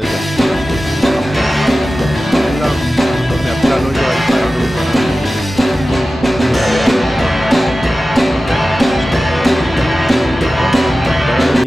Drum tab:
CC |--------|x-------|--------|x-------|
HH |ooooooo-|-ooooooo|oooooooo|-ooooooo|
SD |--o---oo|--o---o-|--o---o-|--o---o-|
BD |---oo---|o--oo--o|o--oo--o|o--oo--o|

CC |--------|x-x-x-x-|x-x-x-x-|x-x-x-x-|
HH |oooo----|--------|--------|--------|
SD |--o-o-oo|--o---o-|--o---o-|--o---o-|
BD |---oo---|o--oo--o|o--oo--o|o--oo--o|

CC |x-x-x---|
HH |--------|
SD |--o---oo|
BD |o--oo---|